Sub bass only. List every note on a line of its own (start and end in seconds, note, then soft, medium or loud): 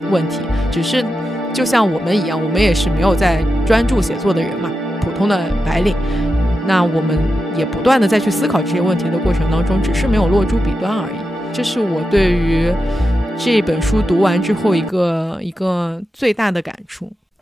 0.49 0.71 G1 medium
2.57 3.38 G1 medium
3.41 3.79 G1 medium
3.83 4.04 G1 medium
5.49 6.29 D1 loud
6.33 6.54 A#1 medium
7.16 7.38 G1 medium
9.24 10.04 G1 medium
10.07 10.45 G1 medium
10.49 10.71 G1 medium
12.16 12.96 D1 loud
12.99 13.21 A#1 medium
13.82 14.04 G1 medium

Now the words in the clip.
问题只是就像我们一样，我们也是没有在专注写作的人嘛，普通的白领。那我们也不断的在去思考这些问题的过程当中，只是没有落诸笔端而已。这是我对于这本书读完之后一个一个最大的感触。